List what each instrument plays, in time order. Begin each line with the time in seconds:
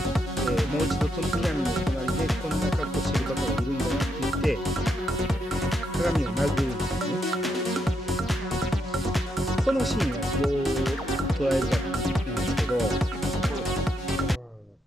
Already playing: synth texture F#3, ambient pad F#4 C#5 F#5
0.05 analog synth bass F#1, supersaw synth C#4, closed hi-hat
0.15 supersaw synth F#4, acid bass F#4, kick, closed hi-hat, high woodblock
0.26 supersaw synth C#4
0.37 analog synth bass F#1, supersaw synth C#4, acid bass G4, open hi-hat
0.47 analog synth bass F#1, supersaw synth C#4, clap, closed hi-hat, high woodblock
0.58 acid bass E3, supersaw synth C#4, kick, clap, closed hi-hat
0.69 supersaw synth C#4
0.80 analog synth bass F#1, acid bass F#3, supersaw synth C#4, open hi-hat
0.90 analog synth bass F#1, supersaw synth C#4, closed hi-hat, high woodblock
1.01 acid bass F#3, supersaw synth F#4, kick, closed hi-hat, high woodblock
1.12 supersaw synth F#3
1.22 analog synth bass F#1, supersaw synth F#3, open hi-hat
1.33 analog synth bass F#1, acid bass A#3, closed hi-hat, high woodblock
1.44 supersaw synth F#3, kick, clap, closed hi-hat
1.55 supersaw synth F#3, acid bass F#3
1.65 analog synth bass E1, acid bass F#4, open hi-hat
1.76 analog synth bass E1, supersaw synth F#3, acid bass F#3, closed hi-hat, high woodblock
1.87 acid bass G3, supersaw synth D4, ambient pad B5, kick, closed hi-hat
1.97 supersaw synth F#3
2.08 analog synth bass F#1, acid bass F#3, supersaw synth C#4, open hi-hat, high woodblock
2.19 analog synth bass F#1, supersaw synth F#3, acid bass A#3, closed hi-hat
2.30 supersaw synth F#3, acid bass A#3, kick, clap, closed hi-hat
2.40 supersaw synth F#4
2.51 analog synth bass F#1, supersaw synth F#3, open hi-hat, high woodblock
2.62 analog synth bass F#1, supersaw synth F#3, acid bass F#4, closed hi-hat
2.72 acid bass F#4, supersaw synth A#4, kick, closed hi-hat
2.83 acid bass F#3, supersaw synth C#4, high woodblock
2.94 analog synth bass G1, supersaw synth C#4, open hi-hat
3.05 analog synth bass G1, closed hi-hat
3.15 acid bass A#3, supersaw synth C#4, kick, clap, closed hi-hat
3.26 acid bass G3, supersaw synth C#4, high woodblock
3.37 analog synth bass F#1, acid bass F#4, open hi-hat
3.47 analog synth bass F#1, supersaw synth C#4, closed hi-hat
3.58 acid bass F#4, supersaw synth F#4, kick, closed hi-hat, high woodblock
3.69 supersaw synth C#4
3.80 analog synth bass F#1, supersaw synth E4, acid bass G4, open hi-hat
3.90 analog synth bass F#1, supersaw synth C#4, clap, closed hi-hat
4.01 acid bass A#3, supersaw synth C#4, kick, clap, closed hi-hat, high woodblock
4.12 supersaw synth A#4
4.22 analog synth bass F#1, supersaw synth C#4, acid bass G4, open hi-hat
4.33 analog synth bass F#1, supersaw synth C#4, closed hi-hat, high woodblock
4.44 acid bass F#3, supersaw synth C#5, kick, closed hi-hat
4.55 supersaw synth F#4
4.65 analog synth bass F#1, supersaw synth F#4, open hi-hat
4.76 analog synth bass F#1, acid bass A#3, closed hi-hat, high woodblock
4.87 supersaw synth F#4, kick, clap, closed hi-hat
4.97 acid bass F#3, supersaw synth F#4
5.08 analog synth bass E1, acid bass F#4, open hi-hat, high woodblock
5.19 analog synth bass E1, acid bass F#3, supersaw synth F#4, closed hi-hat
5.30 acid bass G3, supersaw synth A#4, kick, closed hi-hat
5.40 supersaw synth F#4
5.51 analog synth bass F#1, acid bass F#3, supersaw synth F#4, open hi-hat, high woodblock
5.62 analog synth bass F#1, acid bass A#3, supersaw synth F#4, closed hi-hat
5.72 acid bass A#3, supersaw synth F#4, kick, clap, closed hi-hat
5.83 supersaw synth C#5, high woodblock
5.94 analog synth bass F#1, supersaw synth F#4, open hi-hat
6.05 analog synth bass F#1, acid bass F#4, supersaw synth F#4, closed hi-hat
6.15 supersaw synth F#4, acid bass F#4, kick, closed hi-hat
6.26 supersaw synth F#3, acid bass F#3, high woodblock
6.37 analog synth bass G1, supersaw synth F#3, open hi-hat
6.47 analog synth bass G1, closed hi-hat
6.58 supersaw synth F#3, acid bass A#3, kick, clap, closed hi-hat, high woodblock
6.69 supersaw synth F#3, acid bass G3
6.80 analog synth bass F#1, acid bass F#4, open hi-hat
6.90 analog synth bass F#1, supersaw synth F#3, open hi-hat
7.01 supersaw synth D4, acid bass F#4, closed hi-hat, high woodblock
7.12 supersaw synth F#3
7.22 supersaw synth E4, acid bass F#4, open hi-hat
7.33 supersaw synth F#3, clap, high woodblock
7.44 supersaw synth F#3, acid bass G3, snare, clap, closed hi-hat
7.55 supersaw synth F#4, snare
7.65 supersaw synth F#3, acid bass A#3, open hi-hat
7.76 supersaw synth F#3, snare, closed hi-hat, high woodblock
7.87 acid bass F#3, synth texture F#3, supersaw synth F#4, kick, closed hi-hat, high woodblock
7.97 supersaw synth F#3
8.08 analog synth bass F#1, supersaw synth F#3, open hi-hat
8.19 analog synth bass F#1, acid bass A#3, high woodblock
8.30 supersaw synth F#3, kick, clap, closed hi-hat
8.40 supersaw synth F#3, acid bass F#3
8.51 analog synth bass E1, acid bass F#4, open hi-hat
8.62 analog synth bass E1, acid bass F#3, supersaw synth F#3, closed hi-hat, high woodblock
8.72 acid bass G3, supersaw synth D4, ambient pad F#5, kick, closed hi-hat
8.83 supersaw synth F#3
8.94 analog synth bass F#1, acid bass F#3, supersaw synth C#4, open hi-hat, high woodblock
9.05 analog synth bass F#1, supersaw synth F#3, acid bass A#3, closed hi-hat
9.15 supersaw synth F#3, acid bass F#4, kick, clap, closed hi-hat
9.26 supersaw synth F#4
9.37 analog synth bass F#1, supersaw synth F#3, open hi-hat, high woodblock
9.47 analog synth bass F#1, supersaw synth F#3, acid bass F#4, closed hi-hat
9.58 acid bass F#4, supersaw synth A#4, kick, closed hi-hat
9.69 acid bass F#3, supersaw synth C#4, high woodblock
9.80 analog synth bass G1, supersaw synth C#4, open hi-hat
9.90 analog synth bass G1, closed hi-hat
10.01 acid bass A#3, supersaw synth C#4, kick, clap, closed hi-hat
10.12 acid bass G3, supersaw synth C#4, high woodblock
10.22 analog synth bass F#1, acid bass F#4, open hi-hat
10.33 analog synth bass F#1, supersaw synth C#4, closed hi-hat
10.44 supersaw synth F#4, acid bass F#4, kick, closed hi-hat, high woodblock
10.55 supersaw synth C#4
10.65 analog synth bass F#1, supersaw synth E4, acid bass G4, open hi-hat
10.76 analog synth bass F#1, supersaw synth C#4, clap, closed hi-hat
10.87 acid bass A#3, supersaw synth C#4, kick, clap, closed hi-hat, high woodblock
10.97 supersaw synth A#4, zap
11.08 analog synth bass F#1, supersaw synth C#4, acid bass G4, open hi-hat
11.19 analog synth bass F#1, supersaw synth C#4, closed hi-hat, high woodblock
11.30 acid bass F#3, supersaw synth B4, kick, closed hi-hat
11.40 supersaw synth C#4
11.51 analog synth bass F#1, supersaw synth C#4, open hi-hat
11.62 analog synth bass F#1, acid bass A#3, closed hi-hat, high woodblock
11.72 supersaw synth C#4, kick, clap, closed hi-hat
11.83 acid bass F#3, supersaw synth C#4
11.94 analog synth bass E1, acid bass F#4, open hi-hat, high woodblock
12.05 analog synth bass E1, acid bass F#3, supersaw synth C#4, closed hi-hat
12.15 acid bass G3, supersaw synth G4, kick, closed hi-hat
12.26 supersaw synth C#4
12.37 analog synth bass F#1, acid bass F#3, supersaw synth F#4, open hi-hat, high woodblock
12.47 analog synth bass F#1, acid bass A#3, supersaw synth C#4, closed hi-hat
12.58 supersaw synth C#4, acid bass F#4, kick, clap, closed hi-hat
12.69 supersaw synth B4, high woodblock
12.80 analog synth bass F#1, supersaw synth C#4, open hi-hat
12.90 analog synth bass F#1, supersaw synth C#4, acid bass F#4, closed hi-hat
13.01 acid bass F#4, supersaw synth A#4, kick, closed hi-hat
13.12 acid bass F#3, supersaw synth C#4, high woodblock
13.22 analog synth bass G1, supersaw synth C#4, open hi-hat
13.33 analog synth bass G1, closed hi-hat
13.44 acid bass A#3, supersaw synth C#4, kick, clap, closed hi-hat, high woodblock
13.55 acid bass G3, supersaw synth C#4
13.65 analog synth bass F#1, acid bass F#4, open hi-hat
13.76 analog synth bass F#1, supersaw synth C#4, closed hi-hat
13.87 supersaw synth F#4, acid bass F#4, kick, closed hi-hat, high woodblock
13.98 supersaw synth C#4
14.08 analog synth bass F#1, supersaw synth C#4, acid bass G4, open hi-hat
14.19 analog synth bass F#1, supersaw synth C#4, clap, closed hi-hat, high woodblock
14.30 acid bass E3, supersaw synth C#4, kick, clap, closed hi-hat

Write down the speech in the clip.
えーもう一度と、南の隣でこんな格好してるバカがいるんだなって言って、うん鏡を殴るんですよね。うん。はいこのシーンはどう捉えるかなんですけど、おいおい。